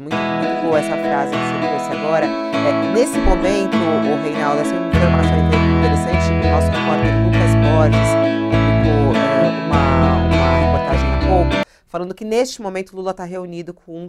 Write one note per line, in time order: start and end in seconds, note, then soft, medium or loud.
0.11 0.41 E2 medium
0.11 0.41 B2 medium
0.11 0.41 E3 medium
0.11 0.42 G#3 medium
0.11 0.41 B3 medium
0.11 0.41 E4 medium
0.42 0.70 E3 soft
0.42 0.71 G#3 soft
0.42 0.72 B3 soft
0.42 0.72 E4 medium
0.71 1.02 E3 medium
0.71 1.02 G#3 soft
0.71 1.03 B3 soft
0.71 1.01 E4 medium
1.03 1.32 E3 soft
1.03 1.32 G#3 soft
1.03 1.32 B3 soft
1.03 1.32 E4 soft
1.32 1.62 E2 medium
1.32 1.62 B2 medium
1.32 1.63 E3 medium
1.32 1.62 G#3 medium
1.32 1.61 B3 medium
1.32 1.60 E4 medium
1.62 1.91 E3 soft
1.62 1.92 G#3 soft
1.62 1.92 B3 soft
1.62 1.92 E4 soft
1.92 2.22 E3 medium
1.92 2.23 G#3 medium
1.92 2.23 B3 medium
1.92 2.21 E4 medium
2.22 2.52 A3 soft
2.22 2.52 C#4 soft
2.22 2.52 E4 medium
2.53 2.83 A2 medium
2.53 2.83 E3 medium
2.53 2.83 A3 medium
2.53 2.82 C#4 medium
2.53 2.81 E4 medium
2.82 3.12 A3 soft
2.82 3.13 C#4 soft
2.82 3.12 E4 soft
3.13 3.43 E3 medium
3.13 3.43 A3 medium
3.13 3.42 C#4 medium
3.13 3.41 E4 medium
3.42 3.71 A3 soft
3.42 3.72 C#4 soft
3.42 3.72 E4 soft
3.72 4.02 A2 medium
3.72 4.03 E3 medium
3.72 4.03 A3 medium
3.72 4.03 C#4 medium
3.72 4.01 E4 medium
4.02 4.33 A3 soft
4.02 4.34 C#4 soft
4.02 4.33 E4 medium
4.34 4.63 E3 medium
4.34 4.64 A3 medium
4.34 4.63 C#4 medium
4.34 4.62 E4 medium
4.63 4.94 A3 soft
4.63 4.94 C#4 soft
4.63 4.93 E4 medium
4.93 5.96 E2 medium
4.93 5.23 E2 medium
4.93 5.23 B2 medium
4.93 5.24 E3 medium
4.93 5.23 G#3 medium
4.93 5.22 B3 medium
4.93 5.22 E4 medium
5.23 5.52 E3 soft
5.23 5.51 G#3 soft
5.23 5.52 B3 soft
5.23 5.52 E4 medium
5.52 5.83 E2 medium
5.52 5.83 B2 medium
5.52 5.83 E3 medium
5.52 5.82 G#3 medium
5.52 5.82 B3 medium
5.52 5.81 E4 medium
5.82 6.10 E3 soft
5.82 6.12 G#3 soft
5.82 6.12 B3 soft
5.82 6.13 E4 soft
6.12 6.38 E2 medium
6.12 6.42 E3 medium
6.12 6.42 G#3 medium
6.12 6.42 B3 medium
6.12 6.41 E4 medium
6.42 6.69 E2 medium
6.42 6.73 E3 soft
6.42 6.73 G#3 soft
6.42 6.73 B3 medium
6.42 6.73 E4 medium
6.74 7.04 E2 medium
6.74 7.04 B2 medium
6.74 7.04 E3 medium
6.74 7.04 G#3 medium
6.74 7.04 B3 medium
6.74 7.04 E4 medium
7.02 8.05 A1 medium
7.02 7.31 A2 medium
7.02 7.33 C#4 soft
7.02 7.33 E4 medium
7.07 7.32 A3 soft
7.33 7.63 A2 medium
7.33 7.63 E3 medium
7.33 7.63 A3 medium
7.33 7.64 C#4 medium
7.33 7.62 E4 medium
7.64 7.92 A3 soft
7.64 7.92 C#4 medium
7.64 7.92 E4 medium
7.93 8.23 A2 medium
7.93 8.23 E3 medium
7.93 8.23 A3 medium
7.93 8.23 C#4 medium
7.93 8.22 E4 medium
8.23 8.52 A3 soft
8.23 8.52 C#4 soft
8.23 8.53 E4 soft
8.52 8.78 A1 medium
8.52 8.83 E3 medium
8.52 8.83 A3 medium
8.52 8.83 C#4 medium
8.52 8.82 E4 medium
8.82 9.08 A1 medium
8.82 9.13 A3 soft
8.82 9.14 C#4 soft
8.82 9.13 E4 medium
9.13 9.43 A2 medium
9.13 9.43 E3 medium
9.13 9.44 A3 medium
9.13 9.43 C#4 medium
9.13 9.43 E4 medium
9.41 9.72 E3 medium
9.41 9.73 A3 soft
9.41 9.73 C#4 soft
9.41 9.73 E4 medium
9.72 10.75 E1 medium
9.72 10.03 E2 medium
9.72 10.03 B2 medium
9.72 10.03 E3 medium
9.72 10.03 G#3 medium
9.72 10.02 B3 medium
9.72 10.01 E4 medium
10.03 10.31 E3 soft
10.03 10.31 G#3 soft
10.03 10.31 B3 soft
10.03 10.32 E4 medium
10.31 10.62 E2 medium
10.31 10.62 B2 medium
10.31 10.62 E3 medium
10.31 10.62 G#3 medium
10.31 10.61 B3 medium
10.31 10.60 E4 medium
10.61 10.91 E3 soft
10.61 10.93 G#3 soft
10.61 10.93 B3 soft
10.61 10.92 E4 soft
10.91 11.18 C2 medium
10.91 11.63 C3 medium
10.91 11.22 E3 medium
10.91 11.22 G3 medium
10.91 11.21 D4 medium
10.91 11.20 E4 medium
11.21 11.48 C2 medium
11.21 11.51 G3 soft
11.21 11.51 D4 soft
11.21 11.52 E4 medium
11.51 11.63 C3 medium
11.51 11.63 E3 medium
11.51 11.63 G3 medium
11.51 11.63 D4 medium
11.51 11.63 E4 medium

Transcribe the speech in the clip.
Muito, muito boa essa frase que você trouxe agora. É, nesse momento, o Reinaldo, essa é uma informação inter interessante. O nosso repórter Lucas Borges publicou uh, uma, uma reportagem há pouco, falando que neste momento Lula está reunido com